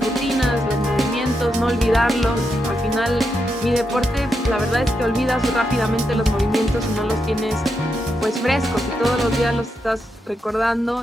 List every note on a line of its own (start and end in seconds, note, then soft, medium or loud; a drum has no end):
0.00 0.44 C4 loud
0.00 0.42 D#4 loud
0.00 0.43 F4 loud
0.00 0.43 G#4 loud
0.00 snare medium
0.16 snare loud
0.30 snare loud
0.42 0.65 C#2 medium
0.42 0.81 A#3 loud
0.42 0.52 C#4 medium
0.42 0.81 D#4 medium
0.42 0.82 F4 medium
0.42 0.82 G#4 loud
0.42 kick medium
0.42 closed hi-hat medium
0.57 muted clean electric guitar stroke soft
0.57 closed hi-hat soft
0.70 1.04 C#2 loud
0.70 0.80 D#4 medium
0.70 closed hi-hat medium
0.83 1.10 A#3 medium
0.83 1.10 D#4 medium
0.83 1.10 F4 medium
0.83 1.10 G#4 loud
0.83 closed hi-hat medium
0.98 muted clean electric guitar stroke soft
0.98 snare loud
1.12 1.77 A#3 medium
1.12 1.77 D#4 medium
1.12 1.77 F4 medium
1.12 1.77 A#4 medium
1.12 closed hi-hat soft
1.26 1.48 D#2 medium
1.26 1.35 C#4 medium
1.26 open hi-hat medium
1.40 1.49 C#4 medium
1.40 closed hi-hat soft
1.53 1.76 F2 medium
1.53 muted clean electric guitar stroke soft
1.53 closed hi-hat loud
1.68 1.77 A#3 medium
1.68 snare soft
1.81 2.04 A#1 medium
1.81 2.20 A#3 loud
1.81 1.91 C#4 medium
1.81 2.20 D#4 medium
1.81 2.20 F4 medium
1.81 1.88 G4 medium
1.81 kick medium
1.81 closed hi-hat medium
1.88 2.23 G#4 loud
1.95 kick medium
1.95 closed hi-hat medium
2.09 muted clean electric guitar stroke soft
2.09 snare loud
2.23 2.34 G#1 loud
2.23 2.62 A#3 medium
2.23 2.62 D#4 medium
2.23 2.62 F4 medium
2.23 2.62 G#4 loud
2.23 kick loud
2.23 closed hi-hat soft
2.37 2.48 C2 medium
2.37 2.46 A#3 medium
2.37 open hi-hat medium
2.51 2.62 C#2 medium
2.51 2.60 G#3 medium
2.51 snare soft
2.51 closed hi-hat soft
2.63 2.87 F#1 medium
2.63 3.03 A#3 medium
2.63 2.74 A#3 medium
2.63 3.03 C#4 medium
2.63 3.04 F4 medium
2.63 2.71 G4 medium
2.63 closed hi-hat medium
2.71 3.07 G#4 loud
2.78 muted clean electric guitar stroke soft
2.78 closed hi-hat soft
2.92 3.01 C#4 medium
2.92 closed hi-hat medium
3.05 3.17 F#1 loud
3.05 3.32 A#3 medium
3.05 3.32 C#4 medium
3.05 3.32 F4 medium
3.05 3.32 A#4 loud
3.05 closed hi-hat medium
3.20 muted fingered electric bass stroke medium
3.20 muted clean electric guitar stroke soft
3.20 snare loud
3.33 3.45 F#2 loud
3.33 3.99 A#3 loud
3.33 3.99 C#4 medium
3.33 3.99 F4 medium
3.33 3.99 G#4 medium
3.33 closed hi-hat soft
3.48 3.57 A#3 medium
3.48 open hi-hat medium
3.62 3.73 F#1 medium
3.62 3.71 A#3 medium
3.62 closed hi-hat soft
3.75 muted clean electric guitar stroke soft
3.75 closed hi-hat loud
3.89 3.99 G#3 medium
3.89 snare soft
3.89 closed hi-hat soft
4.03 4.26 G#1 medium
4.03 4.10 A3 medium
4.03 4.13 A#3 medium
4.03 4.43 C#4 medium
4.03 4.43 F4 medium
4.03 4.43 G#4 loud
4.03 kick medium
4.03 closed hi-hat medium
4.09 4.43 A#3 medium
4.17 kick medium
4.17 closed hi-hat medium
4.32 snare loud
4.44 4.84 A#3 medium
4.44 4.84 C#4 medium
4.44 4.54 C#4 medium
4.44 4.84 F4 medium
4.44 4.84 G#4 medium
4.44 kick medium
4.44 closed hi-hat soft
4.59 4.82 F1 loud
4.59 muted clean electric guitar stroke soft
4.59 open hi-hat medium
4.73 4.83 D#4 medium
4.73 closed hi-hat soft
4.86 5.10 A#1 medium
4.86 4.96 A#3 medium
4.86 5.26 D4 medium
4.86 5.26 F4 medium
4.86 5.26 F#4 medium
4.86 5.26 G#4 loud
4.86 kick medium
4.86 closed hi-hat medium
5.01 muted clean electric guitar stroke soft
5.01 closed hi-hat soft
5.15 5.49 A#1 loud
5.15 5.24 D4 medium
5.15 closed hi-hat medium
5.28 5.54 D4 loud
5.28 5.54 F4 medium
5.28 5.55 F#4 medium
5.28 5.55 G#4 loud
5.28 closed hi-hat medium
5.43 muted clean electric guitar stroke medium
5.43 snare loud
5.55 6.21 D4 medium
5.55 6.21 F4 medium
5.55 6.21 F#4 medium
5.55 6.22 G#4 medium
5.70 5.93 C2 loud
5.70 5.80 A#3 medium
5.70 open hi-hat medium
5.85 5.94 A#3 medium
5.85 closed hi-hat soft
5.98 6.20 D2 loud
5.98 muted clean electric guitar stroke soft
5.98 closed hi-hat loud
6.12 6.21 G#3 medium
6.25 6.49 F#1 loud
6.25 6.32 C4 medium
6.25 6.35 D4 medium
6.25 6.54 F4 medium
6.25 6.54 F#4 medium
6.25 6.54 G#4 loud
6.25 kick medium
6.25 closed hi-hat medium
6.32 6.57 D4 medium
6.39 kick medium
6.39 closed hi-hat soft
6.54 muted clean electric guitar stroke soft
6.54 snare loud
6.67 6.79 F1 medium
6.67 6.81 G#4 medium
6.67 6.81 D5 medium
6.67 kick medium
6.67 closed hi-hat soft
6.81 6.96 G#1 medium
6.81 6.91 A#3 medium
6.81 6.95 F4 medium
6.81 6.94 A#4 medium
6.81 open hi-hat medium
6.95 7.07 A#1 medium
6.95 7.22 D4 medium
6.95 7.05 D4 medium
6.95 7.22 G#4 medium
6.95 closed hi-hat medium
7.09 7.32 D#2 medium
7.09 7.48 C#4 medium
7.09 7.19 D#4 medium
7.09 7.48 F4 medium
7.09 7.49 F#4 medium
7.09 7.49 A#4 medium
7.09 closed hi-hat medium
7.24 muted clean electric guitar stroke soft
7.24 closed hi-hat soft
7.38 7.47 C#4 medium
7.38 closed hi-hat medium
7.50 7.63 D#2 loud
7.50 7.77 C#4 medium
7.50 7.77 F4 medium
7.50 7.77 F#4 medium
7.50 7.77 A#4 loud
7.50 closed hi-hat medium
7.65 muted fingered electric bass stroke soft
7.65 muted clean electric guitar stroke soft
7.65 snare loud
7.79 7.90 D#3 loud
7.79 8.44 C#4 medium
7.79 8.44 F4 medium
7.79 8.44 F#4 medium
7.79 8.44 A#4 medium
7.93 8.02 A#3 medium
7.93 open hi-hat medium
8.06 8.18 D#2 medium
8.06 8.16 G#3 medium
8.06 closed hi-hat soft
8.21 muted clean electric guitar stroke soft
8.21 snare medium
8.35 8.44 A#3 medium
8.35 snare medium
8.47 8.70 F2 loud
8.47 8.58 A#3 medium
8.47 8.87 C#4 medium
8.47 8.87 F4 medium
8.47 8.87 F#4 medium
8.47 8.88 A#4 loud
8.63 8.74 A#3 medium
8.63 8.75 F#4 medium
8.63 8.75 C#5 medium
8.63 snare medium
8.76 8.87 A#1 medium
8.76 snare medium
8.90 9.29 C#4 medium
8.90 9.00 D#4 medium
8.90 9.29 F4 medium
8.90 9.29 F#4 medium
8.90 9.29 A#4 medium
9.04 9.15 F#1 medium
9.04 9.22 A#3 medium
9.04 9.22 F#4 medium
9.04 9.22 C#5 loud
9.04 muted clean electric guitar stroke soft
9.04 snare loud
9.18 9.29 G#1 medium
9.18 9.27 D#4 medium
9.18 snare medium
9.31 9.57 C#2 loud
9.31 9.52 F3 medium
9.31 9.49 C#4 medium
9.31 9.52 C#4 medium
9.31 9.58 D#4 medium
9.31 9.57 F4 medium
9.31 9.57 G#4 medium
9.31 9.57 A#4 medium
9.31 9.52 A#4 loud
9.31 snare medium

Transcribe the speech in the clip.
rutinas, los movimientos, no olvidarlos. Al final, mi deporte, la verdad es que olvidas rápidamente los movimientos y no los tienes pues frescos y todos los días los estás recordando,